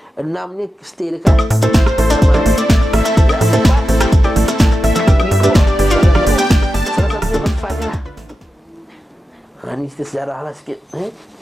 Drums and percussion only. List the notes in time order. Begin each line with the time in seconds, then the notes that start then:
1.27 kick, cross-stick, closed hi-hat, shekere
1.39 high woodblock, shekere
1.50 open hi-hat
1.62 closed hi-hat, high conga, shekere
1.74 kick, snare, closed hi-hat, shekere
1.86 cross-stick, shekere
1.98 open hi-hat
2.10 closed hi-hat, shekere
2.22 kick, closed hi-hat, shekere
2.34 cross-stick, low conga, shekere
2.46 open hi-hat, high conga
2.58 closed hi-hat, shekere
2.70 kick, snare, closed hi-hat, shekere
2.82 shekere
2.93 cross-stick, open hi-hat, high conga
3.05 closed hi-hat, shekere
3.17 kick, closed hi-hat, shekere
3.29 high woodblock, shekere
3.41 cross-stick, open hi-hat, low conga
3.53 closed hi-hat, high conga, shekere
3.65 kick, snare, closed hi-hat, shekere
3.77 shekere
3.89 open hi-hat
4.00 cross-stick, closed hi-hat, shekere
4.12 kick, closed hi-hat, shekere
4.23 shekere
4.36 open hi-hat, high conga, low conga
4.48 cross-stick, closed hi-hat, shekere
4.59 kick, snare, closed hi-hat, shekere
4.72 shekere
4.84 open hi-hat, high conga
4.95 closed hi-hat, low conga, shekere
5.08 kick, cross-stick, closed hi-hat, shekere
5.20 high woodblock, shekere
5.31 open hi-hat
5.43 closed hi-hat, high conga, shekere
5.55 kick, cross-stick, snare, closed hi-hat, shekere
5.67 shekere
5.79 open hi-hat
5.90 closed hi-hat, shekere
6.03 kick, closed hi-hat, shekere
6.15 cross-stick, low conga, shekere
6.27 open hi-hat, high conga
6.38 closed hi-hat, shekere
6.50 kick, snare, closed hi-hat, shekere
6.63 cross-stick, shekere
6.74 open hi-hat, high conga
6.86 closed hi-hat, shekere
6.98 kick, closed hi-hat, shekere
7.10 high woodblock, shekere
7.22 cross-stick, open hi-hat, low conga
7.34 closed hi-hat, high conga, shekere
7.46 kick, snare, closed hi-hat, shekere
7.57 shekere
7.70 cross-stick, open hi-hat
7.82 closed hi-hat, shekere
7.93 kick, closed hi-hat, shekere
8.05 shekere
8.17 snare, open hi-hat, high conga, low conga
8.29 cross-stick, closed hi-hat, shekere
8.41 kick, snare, closed hi-hat, shekere
8.54 shekere
8.65 open hi-hat, high conga
8.77 cross-stick, closed hi-hat, low conga, shekere